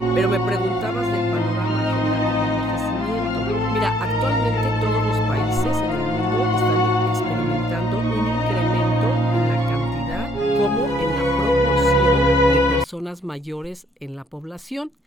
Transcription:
Already playing: double bass section A#1, cello section A#2, french horn section F3 C#4, viola section F#4, violin section F#5
0.04 violin section C#6
0.30 violin section A#5
0.57 violin section F5
0.83 double bass section A1, cello section A2, french horn section F3 C4, viola section F4, violin section F5
1.13 violin section A5
1.38 viola section D#4, violin section D#5 C6
1.65 violin section F6
1.92 violin section C6
2.18 violin section A5
2.45 violin section F5
2.70 violin section A5
2.96 viola section F4, violin section F5 C6
3.26 violin section F6
3.51 viola section A4, violin section A5 C6
3.77 violin section A5
4.02 double bass section A1, cello section A2, french horn section F3 D#4, viola section A#4, violin section D#5 A#5
4.30 violin section F5
4.56 viola section A4, violin section A5
4.85 violin section C6
5.10 violin section A5
5.36 viola section F#4, violin section F5 F#5
5.63 viola section D#4, violin section D#5
5.89 viola section F4, violin section F5
6.16 viola section F#4, violin section F#5 A5
6.44 violin section C6
6.72 violin section A5
6.98 violin section F5
7.22 double bass section A#1, cello section A#2, french horn section F3, viola section F4, violin section C#5 F5
7.51 violin section F5
7.75 viola section D#4, violin section D#5 A#5
8.01 violin section C#6
8.27 french horn section C#4, violin section A#5
8.54 violin section F5
8.80 violin section C#5
9.06 violin section F5
9.30 viola section F4, violin section F5 A#5
9.59 violin section C#6
9.84 violin section A#5
10.11 violin section F5
10.35 double bass section C#2, cello section C#3, french horn section F3 C#4, viola section G#4, violin section F5 G#5
10.62 violin section G#5
10.88 viola section B4, violin section B5
11.15 violin section C#6
11.40 violin section B5
11.65 violin section G#5
11.91 violin section F5
12.16 violin section G#5
12.42 violin section B5
12.70 violin section C#6

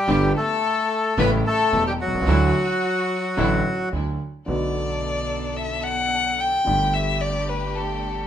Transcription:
Already playing: bandoneon G3 G4, violin G4
0.08 upright bass G1, grand piano G1 G2 D3 G3 B3 G4, string section B3 D4 G4
0.37 bandoneon A3 A4, violin A4
1.17 upright bass A1, grand piano A1 A2 C#3 G3 A3 E4, string section A3 C#4 G4, bandoneon B3 B4, violin B4
1.46 bandoneon A3 A4, violin A4
1.72 upright bass E1, grand piano E1 E2, string section A3 C#4 G4
1.87 bandoneon G3 G4, violin G4
2.00 bandoneon F#3 F#4, violin F#4
2.07 upright bass B1, grand piano B1
2.14 upright bass C2, grand piano C2
2.21 upright bass C#2, grand piano C#2
2.27 upright bass D2, grand piano D2 D3 F#3 A3 E4, string section F#3 D4 E4
3.37 upright bass A1, grand piano A1 A2 D3 F#3 A3 E4, string section F#3 D4 E4
3.93 upright bass D2, grand piano D2 D3, string section F#3 D4 E4
4.46 upright bass B1, grand piano B1 B2 D3 A3 B3 F#4, string section B3 D4 A4, violin D5
5.56 violin E5
5.84 violin F#5
6.40 violin G5
6.65 grand piano G1 G2 D3 G3 A3 G4, upright bass G1, string section A3 D4 G4
6.94 violin E5
7.21 violin D5
7.49 violin B4
7.75 violin A4

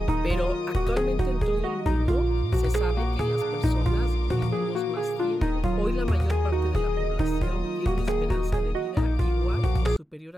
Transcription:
Already playing: synth keys D#3 F#3 A#3 D#4 D#5, string section A#4 D#5 D#6
0.08 808-style bass D#1, synth keys D#3 D#4, cajon bass
0.30 808-style bass D#1, synth keys F#3 F4, cajon bass
0.53 cajon slap
0.75 808-style bass D#1, synth keys A#3 F#4, cajon bass
0.87 cajon bass
0.96 synth keys D#3 G#4, cajon slap
1.19 808-style bass D#1, synth keys D#4 F#4, cajon bass
1.31 cajon slap
1.41 808-style bass D#1, synth keys G#4, cajon bass
1.64 synth keys F#4 D#5
1.86 808-style bass A#1, synth keys A#2 D#4, string section F5 D6, cajon bass
2.08 808-style bass A#1, synth keys D3 F4, cajon bass
2.31 cajon slap
2.42 808-style bass A#2
2.52 808-style bass A#1, synth keys F3 F#4, cajon bass
2.64 cajon bass
2.74 synth keys A#2 G#4, cajon slap
2.87 cajon slap
2.92 cajon slap
2.97 synth keys A#3 F#4
3.04 cajon slap
3.12 cajon slap
3.19 808-style bass A#2, synth keys G#4, cajon bass
3.41 synth keys D4, cajon slap
3.64 808-style bass A#1, synth keys A#2 D#4, cajon bass
3.86 808-style bass A#1, synth keys D3 F4, cajon bass
4.01 cajon slap
4.08 cajon slap
4.30 808-style bass A#2, synth keys F3 F#4, cajon bass
4.42 cajon bass
4.52 synth keys A#2 G#4
4.75 synth keys A#3 F#4
4.97 synth keys G#4
5.19 synth keys D4 F4
5.41 808-style bass D#1, synth keys D#3 D#4, string section D#5 D#6, cajon bass
5.64 808-style bass D#1, synth keys F#3 F4, cajon bass
5.86 cajon slap
6.08 808-style bass D#2, synth keys A#3 F#4, cajon bass
6.20 cajon bass
6.30 synth keys D#3 G#4, cajon slap
6.52 synth keys D#4 F#4, cajon slap
6.60 cajon slap
6.67 cajon slap
6.75 808-style bass D#1, synth keys G#4, cajon bass
6.97 synth keys D#5, cajon slap
7.19 808-style bass D#1, synth keys D#3 D#4, cajon bass
7.41 808-style bass D#1, synth keys F#3 F4, cajon bass
7.64 cajon slap
7.86 808-style bass D#1, synth keys A#3 F#4, cajon bass
7.98 cajon bass
8.07 synth keys D#3 G#4, cajon slap
8.30 808-style bass D#1, synth keys D#4 F#4, cajon bass
8.52 808-style bass D#1, synth keys G#4, cajon bass
8.75 synth keys F#4 D#5
8.97 808-style bass A#1, synth keys A#2 D#4, string section A#4 F5 D6, cajon bass
9.19 808-style bass A#1, synth keys D3 F4, cajon bass
9.42 cajon slap
9.53 808-style bass A#2
9.63 808-style bass A#1, synth keys F3 F#4, cajon bass
9.75 808-style bass A#1, cajon bass
9.85 synth keys A#2 G#4, cajon slap

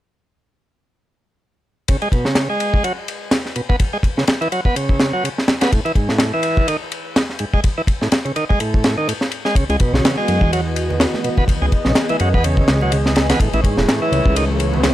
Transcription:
1.88 tonewheel organ C#3, kick, ride
2.02 tonewheel organ G#3, ride
2.12 tonewheel organ B2, kick, ride
2.25 tonewheel organ C#3, snare
2.35 snare, ride
2.50 tonewheel organ G#3
2.60 ride
2.74 kick
2.84 tonewheel organ F#3, ride
3.08 ride
3.31 snare, ride
3.46 snare
3.56 tonewheel organ B2, ride
3.69 tonewheel organ B3, kick
3.80 kick, ride
3.93 tonewheel organ G#3
4.03 kick, ride
4.17 tonewheel organ C#3, snare
4.27 snare, ride
4.41 tonewheel organ E3, ride
4.52 tonewheel organ F#3, ride
4.65 tonewheel organ B3, kick
4.76 tonewheel organ C#3, ride
4.89 kick
5.00 snare, ride
5.13 tonewheel organ F#3
5.24 tonewheel organ C#3, ride
5.38 snare
5.48 snare, ride
5.61 tonewheel organ B3, snare, ride
5.72 tonewheel organ A2, kick, ride
5.85 tonewheel organ E3, ride
5.95 tonewheel organ G#2, kick, ride
6.09 tonewheel organ A2, snare
6.18 snare, ride
6.34 tonewheel organ E3
6.43 ride
6.57 kick
6.68 tonewheel organ D#3, ride
6.92 ride
7.16 snare, ride
7.30 snare
7.39 tonewheel organ G#2, ride
7.54 tonewheel organ G#3, kick
7.64 kick, ride
7.78 tonewheel organ E3
7.87 kick, ride
8.01 tonewheel organ A2, snare
8.12 snare, ride
8.25 tonewheel organ C#3, ride
8.36 tonewheel organ D#3, ride
8.49 tonewheel organ G#3, kick
8.60 tonewheel organ A2, ride
8.74 kick
8.84 snare, ride
8.98 tonewheel organ D#3
9.08 tonewheel organ A2, ride
9.21 snare
9.32 ride
9.45 tonewheel organ G#3, snare
9.55 analog synth bass C#2, tonewheel organ C#3, analog synth pad E3 B3 F#4 D#5, kick, ride
9.69 analog synth bass C#2, tonewheel organ G#3, ride
9.80 tonewheel organ B2, kick, ride
9.93 analog synth bass B1, tonewheel organ C#3, snare
10.05 snare, ride
10.18 tonewheel organ G#3
10.28 analog synth bass F#2, ride
10.41 analog synth bass E2, kick
10.53 tonewheel organ F#3, ride
10.76 ride
10.90 low conga
11.00 snare, ride
11.14 snare, high conga
11.24 tonewheel organ B2, ride
11.38 tonewheel organ B3, kick, low conga
11.48 analog synth bass C#2, analog synth pad G#4, kick, ride
11.62 analog synth bass C#2, tonewheel organ G#3
11.72 kick, ride
11.85 analog synth bass B1, tonewheel organ C#3, snare
11.95 snare, ride
12.09 tonewheel organ E3, ride, high conga
12.20 analog synth bass F#2, tonewheel organ F#3, ride
12.34 analog synth bass E2, tonewheel organ B3, kick
12.44 tonewheel organ C#3, ride
12.57 kick
12.68 analog synth bass C#2, snare, ride
12.81 tonewheel organ F#3, low conga
12.92 tonewheel organ C#3, ride
13.06 snare
13.16 snare, ride
13.30 tonewheel organ B3, snare, ride, high conga, low conga
13.40 analog synth bass A1, tonewheel organ A2, analog synth pad A3 C#5, kick, ride, riser
13.53 analog synth bass A1, tonewheel organ E3, ride
13.64 tonewheel organ G#2, kick, ride
13.77 analog synth bass E1, tonewheel organ A2, snare
13.89 snare, ride
14.02 tonewheel organ E3
14.12 analog synth bass C#2, ride
14.25 analog synth bass C#2, kick
14.36 tonewheel organ D#3, ride
14.60 ride
14.74 low conga
14.83 snare, ride

